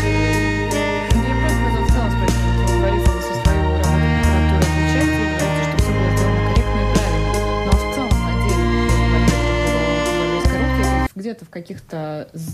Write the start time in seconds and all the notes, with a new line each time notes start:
Already playing: G#1 G#3 D#4 G#4 A#4 A#5
0.33 G#3, closed hi-hat
0.71 G#3 D4, closed hi-hat
1.10 A#1 A#3 C4 G4 A#4, kick, closed hi-hat
1.49 A#3, closed hi-hat
1.89 A#1 A#3, kick, snare, closed hi-hat
2.27 A#1 A#3 F4 D5, snare, closed hi-hat
2.67 F4, closed hi-hat
3.05 D5, kick, closed hi-hat
3.44 D#2 D#3 G5, kick, closed hi-hat
3.84 D#3 A#3, closed hi-hat
4.23 D#2 D#3, closed hi-hat
4.62 D#3 D#4, snare, closed hi-hat
5.01 D#3, closed hi-hat
5.39 D#3 D4, closed hi-hat
5.78 G#1 G#3 C4 C5 G#5 C6, kick, closed hi-hat
6.16 G#3, closed hi-hat
6.55 G#1 G#3, kick, closed hi-hat
6.93 G#3, snare, closed hi-hat
7.33 G#3, closed hi-hat
7.71 G#3, kick, closed hi-hat
8.10 A#1 A#3 D4 A#4 F5, kick, closed hi-hat
8.49 A#3 F4, closed hi-hat
8.88 A#1 A#3, snare, closed hi-hat
9.27 D4 F4, snare, closed hi-hat
9.66 A#3, closed hi-hat
10.06 F4, closed hi-hat
10.43 C2 C4 D#4 C5 G5, kick, closed hi-hat
10.83 G4, closed hi-hat